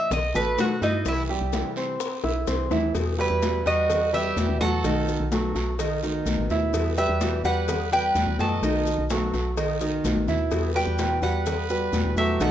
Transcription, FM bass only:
0.11 B1
0.35 A1
0.82 G2
1.05 C2
1.41 C2
2.24 B1
2.48 C2
2.71 D#2
2.95 E2
3.30 E2
3.66 E2
4.36 E2
4.49 D#2
4.61 E2
4.84 B1
5.20 B1
5.55 B1
6.26 B1
6.38 A1
6.49 D#2
6.73 E2
7.09 E2
7.44 E2
8.15 E2
8.27 D#2
8.39 F#2
8.62 B1
8.98 B1
9.33 B1
10.04 B1
10.16 A1
10.27 D#2
10.51 E2
10.87 E2
11.22 E2
11.93 E2
12.05 D#2
12.16 E2
12.40 B1

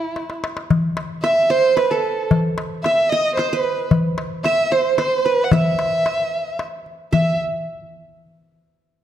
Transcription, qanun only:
1.24 E5
1.50 C5
1.77 B4
1.91 A4
2.86 E5
3.12 D#5
3.39 C5
3.53 B4
4.45 E5
4.72 C5
4.98 C5
5.26 B4
5.53 E5
7.13 E5

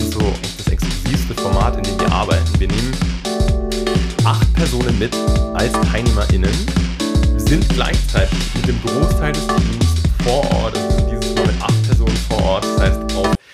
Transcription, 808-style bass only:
Already playing: E2
0.20 F#1
0.67 E1
1.52 E1
2.31 E2
2.54 E1
3.40 E1
4.19 A2
4.42 A1
5.27 A1
6.06 B1
6.29 B1
7.15 B1
7.47 F#1
7.62 F#1
7.93 F#1
8.17 E1
9.02 E1
9.81 E2
10.04 E1
10.90 E1
11.69 A2
11.92 A1
12.77 A1

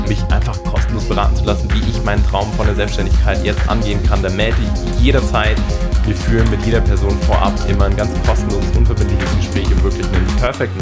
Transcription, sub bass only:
Already playing: F1
0.30 F1
0.65 F1
1.00 F1
1.35 C2
1.82 F1
2.17 F1
2.52 F1
2.88 F1
3.23 C2
3.70 F1
4.05 F1
4.40 F1
4.75 F1
5.10 C2
5.57 F1
5.92 F1
6.27 F1
6.63 F1
6.98 C2
7.45 F1
7.80 F1
8.15 F1
8.50 F1
8.85 C2
9.32 F2
9.67 F1
10.02 F1
10.38 F1

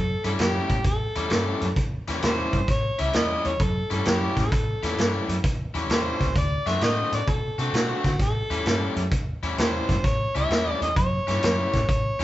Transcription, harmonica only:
Already playing: A4
0.26 A4
0.41 G4
0.86 A4
2.25 G4 A4 C5
2.70 C#5
3.01 E5
3.17 D#5
3.48 C#5
3.62 A4
3.93 A4
4.08 G4
4.41 A4
5.93 G4 A4 C5
6.38 D5
6.68 E5
6.83 D#5
7.15 D5
7.29 A4
7.60 A4
7.75 F#4
8.06 F#4
8.22 A4
9.60 G4 A4 C5
10.05 C#5
10.37 E5
10.83 D#5
10.97 C#5

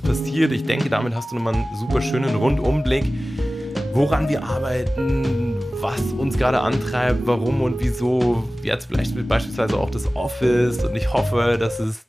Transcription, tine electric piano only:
0.03 D#3 C4 C#4 G#4
1.16 A#5
1.53 G#5
1.88 D#3 C4 C#4 G#4 F5
2.27 D#5
2.64 D#5
3.01 G#3 C4 C#4 D#4
3.39 A#4
3.75 C5
4.00 C#5
4.11 G#3 C4 C#4 D#4
4.24 D#5
4.49 C5
4.98 A#4
5.73 G#4
5.97 G#3 A3 B3 E4 F#4
6.47 A4
6.71 G#4
7.09 G#3 A3 B3 E4
7.21 F#4
7.46 E4
7.72 G#4
8.94 G#3 C4 C#4 D#4
9.68 G#4
10.18 C#5
10.42 G#3 C4 C#4 D#4 A#4
10.79 C5
11.16 D#5
11.41 A#4
11.66 C5

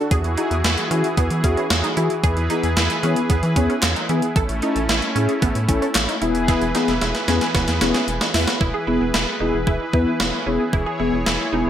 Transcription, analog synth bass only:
0.11 E2
0.24 E2
0.51 E2
0.64 E2
0.91 E3
1.17 E2
1.31 E3
1.44 E2
1.71 E2
1.97 E3
2.24 E2
2.37 E2
2.64 E2
2.77 E2
3.03 E3
3.30 E2
3.43 E3
3.56 E2
3.83 E2
4.09 E3
4.36 A1
4.49 A1
4.76 A1
4.89 A1
5.16 A2
5.42 A1
5.55 A2
5.69 A1
5.95 A1
6.22 E1
6.62 E1
6.88 E1
7.01 E1
7.28 E2
7.55 E1
7.68 E2
7.81 E1
8.08 E1
8.34 E2
8.61 E1
8.87 E1
9.01 E1
9.14 E1
9.40 E1
9.54 E1
9.67 E1
9.93 E2
10.20 E1
10.47 E1
10.73 E1
11.00 E1
11.13 E1
11.26 E1
11.53 E1
11.66 E1

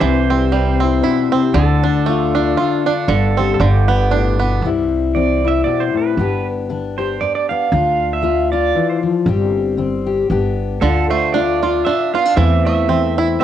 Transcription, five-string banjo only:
0.01 E3
0.30 C4
0.52 G3
0.80 C4
1.03 E4
1.32 C4
1.54 D3
1.83 D4
2.06 A3
2.35 D4
2.57 F4
2.86 D4
3.08 D3
3.37 C4
3.60 D3
3.88 B3
4.11 D4
4.39 B3
10.82 D3
11.10 A3
11.34 D4
11.63 F4
11.86 D4
12.15 F4
12.37 E3
12.66 A3
12.89 C4
13.18 E4

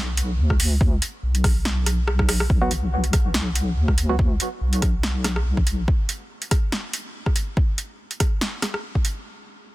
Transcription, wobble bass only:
Already playing: B1
0.38 D2
1.23 B1
2.50 B1
3.34 B1
3.77 D2
4.61 B1
5.46 B1

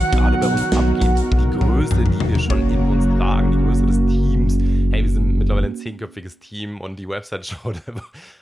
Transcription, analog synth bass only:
0.13 B1
0.42 B1
0.72 B1
1.02 B1
1.32 B1
1.61 B1
1.91 B1
2.20 F1
2.50 F#1

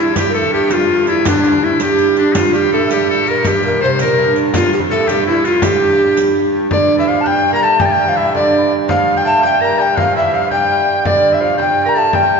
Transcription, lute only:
Already playing: E2
0.16 G2
0.33 A2
0.52 G2
0.70 F2
1.07 E2
1.26 D2
1.45 D2
1.81 G2
2.36 F2
2.52 G2
2.73 A2
2.83 A2
2.91 G2
3.26 A#2
3.45 G2
3.63 A#2
3.81 C3
4.00 A#2
4.19 G2
4.55 F2
4.66 F2
4.79 F2
4.91 A2
5.11 G2
5.27 E2
5.44 F2
5.63 G2
6.72 D3
6.98 E3
7.08 F3
7.26 G3
7.53 A#3
7.63 A3
7.81 G3
8.08 F3
8.17 E3
8.34 D3
8.58 E3
8.88 F3
9.25 A3
9.44 G3
9.61 A#3
9.79 G3
9.98 F3
10.15 E3
10.34 F3
10.51 G3
11.06 D3
11.41 F3
11.58 G3
11.86 A#3
11.96 A3
12.15 G3

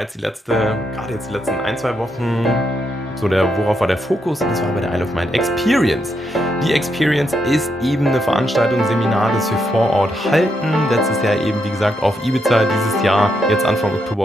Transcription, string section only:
0.49 C2 C3 G3 E4
4.40 F2 A3 F4
8.06 C2 G3 E4
8.30 G4 C5 E5 C6
12.22 A4 F5

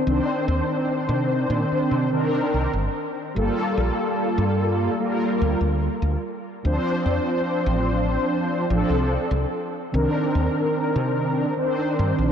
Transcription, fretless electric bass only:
0.07 C2
0.48 D#2
1.09 C3
1.50 A#2
1.72 muted fretless electric bass stroke
1.91 C3
2.54 C2
2.73 G1
3.36 G1
3.77 A#1
4.38 G2
5.41 D2
5.61 D2
6.02 D2
6.65 D2
7.06 F2
7.66 A1
8.70 A1
8.90 C2
9.31 C2
9.94 C2
10.35 D#2
10.96 C3
11.99 G2
12.18 A#1

